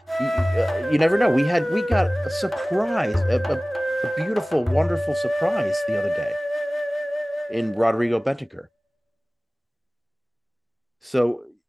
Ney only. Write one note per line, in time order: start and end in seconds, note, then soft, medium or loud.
0.09 0.71 E5 loud
0.69 0.85 D5 medium
0.83 0.99 C5 medium
0.99 1.61 C5 medium
1.59 1.94 B4 medium
1.92 2.01 C5 medium
1.99 2.09 D5 medium
2.07 2.17 C5 medium
2.16 2.25 D5 medium
2.24 2.33 C5 medium
2.31 2.42 D5 medium
2.41 2.51 C5 medium
2.49 2.58 D5 medium
2.57 2.66 C5 medium
2.64 2.75 D5 medium
2.74 2.82 C5 medium
2.81 2.91 D5 medium
2.89 2.99 C5 medium
2.97 3.07 D5 medium
3.05 3.15 C5 medium
3.14 3.23 D5 medium
3.22 3.32 C5 medium
3.30 3.39 D5 medium
3.37 3.48 C5 medium
3.46 3.56 D5 medium
3.54 3.63 C5 medium
3.62 3.67 D5 medium
3.67 3.73 D5 medium
3.72 4.35 C5 medium
4.67 4.72 E5 medium
4.71 8.18 D5 medium